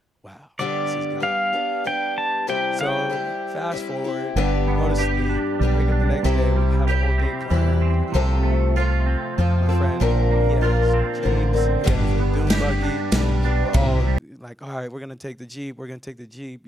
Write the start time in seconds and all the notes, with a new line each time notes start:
0.59 G2 D3 G3 B3 D4 G4 D5
1.20 G3 B3 D4 G4 F5
1.53 G3 B3 D4 G4
1.84 G3 B3 D4 G4 G5
2.18 A5
2.47 C3 G3 C4 E4 G4 G5
2.81 G5
3.10 G3 C4 E4 G4
3.72 G3 C4 E4 G4
4.04 C4 E4 G4
4.36 G1 G2 D3 G3 B3 D4 G4
4.68 B3
4.97 G3 B3 D4 G4
5.29 D4
5.59 B1 G3 B3 D4
5.64 G4
5.92 D4
6.23 C2 C3 G3 C4 E4 G4
6.56 G3
6.87 G3 C4 E4 G4
7.18 C4
7.50 E2 E3 G3 C4 E4 G4
7.81 C4
8.12 C2 C3 F3 C4 F4 A4
8.43 A3
8.76 F3 C4 F4 A4
9.06 C4
9.38 F2 F3 C4 F4 A4
9.69 C4 F4 A4
10.00 A#1 A#2 D3 F3 C4 D4 A#4
10.31 A#3
10.61 F3 C4 D4 F4 A#4
10.93 C4
11.23 A1 D3 F3 C4 D4 A#4
11.53 F3 C4 D4 A#4
11.58 C4
11.84 G2 D3 G3 B3 D4 G4, kick, ride
11.88 G1 G2
12.19 B3
12.47 G3 B3 D4 G4, snare, ride
12.82 D4
13.11 B1 G3 B3 D4 G4, snare, ride
13.43 G3 B3 D4 G4
13.73 C2 C3 G3 C4 E4 G4, kick, ride
14.07 G3